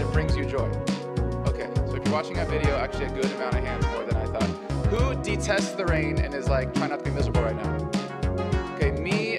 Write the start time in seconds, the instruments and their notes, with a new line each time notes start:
Already playing: analog synth pad C#3
0.00 analog synth bass G#1, analog synth pad B3 C#4 F#4, analog polysynth F#4 A#4 B4 C#5
0.14 analog synth bass D#2, kick, closed hi-hat
0.29 analog synth bass G#1, kick, closed hi-hat
0.43 closed hi-hat
0.58 analog synth bass G#1, closed hi-hat
0.73 closed hi-hat
0.87 snare, closed hi-hat
1.02 closed hi-hat
1.17 analog synth bass A#1, kick, closed hi-hat
1.32 closed hi-hat
1.46 kick, closed hi-hat
1.61 closed hi-hat
1.76 analog synth bass G#1, kick, closed hi-hat
1.91 closed hi-hat
2.05 analog synth bass G#2, snare, closed hi-hat
2.20 closed hi-hat
2.34 analog synth bass F1, analog synth pad G#3 G5, analog polysynth G4 G#4 A#4 D#5, open hi-hat
2.49 analog synth bass C2, closed hi-hat
2.64 analog synth bass F1, horn section D#3 G#3 C4 G#4, kick, closed hi-hat
2.78 closed hi-hat
2.93 analog synth bass F1, horn section G3 A#3 D#4 A#4, closed hi-hat
3.09 closed hi-hat
3.22 horn section D#3 G#3 C4 G#4, snare, closed hi-hat
3.37 horn section G3 A#3 D#4 A#4, closed hi-hat
3.52 analog synth bass F#1, kick, closed hi-hat
3.67 horn section D#3 G#3 C4 G#4, closed hi-hat
3.81 horn section G3 A#3 D#4 A#4, kick, closed hi-hat
3.96 closed hi-hat
4.11 analog synth bass F1, kick, closed hi-hat
4.26 closed hi-hat
4.40 analog synth bass F2, snare, closed hi-hat
4.55 closed hi-hat
4.69 analog synth bass C#2, analog synth pad F#3 B3 E4, analog polysynth E4 F#4 B4 D#5, open hi-hat
4.84 analog synth bass G#1, kick, closed hi-hat
4.99 analog synth bass C#2, kick, closed hi-hat
5.14 closed hi-hat
5.29 analog synth bass C#2, closed hi-hat
5.44 closed hi-hat
5.58 snare, closed hi-hat
5.73 closed hi-hat
5.87 analog synth bass D#2, kick, closed hi-hat
6.03 closed hi-hat
6.17 kick, closed hi-hat
6.32 closed hi-hat
6.46 analog synth bass C#2, kick, closed hi-hat
6.61 closed hi-hat
6.76 analog synth bass C#3, snare, closed hi-hat
6.91 closed hi-hat
7.05 analog synth bass C#2, open hi-hat
7.20 analog synth bass A#1, kick, closed hi-hat
7.34 analog synth bass D#2, analog synth pad C#3 F#3 G#3 F5, horn section F3 G#3 C#4 G#4, analog polysynth F4 F#4 G#4 C#5, kick, closed hi-hat
7.49 closed hi-hat
7.64 analog synth bass D#2, horn section F#3 A#3 F4 A#4, closed hi-hat
7.79 closed hi-hat
7.93 horn section F3 G#3 C#4 G#4, snare, closed hi-hat
8.08 horn section C#3 F#3 A#3 F#4, closed hi-hat
8.23 analog synth bass F#2, kick, closed hi-hat
8.37 horn section F3 G#3 C#4 G#4, closed hi-hat
8.52 horn section C#3 F#3 A#3 F#4, kick, closed hi-hat
8.67 closed hi-hat
8.81 analog synth bass D#2, kick, closed hi-hat
8.97 closed hi-hat
9.11 analog synth bass D#3, snare, closed hi-hat
9.26 closed hi-hat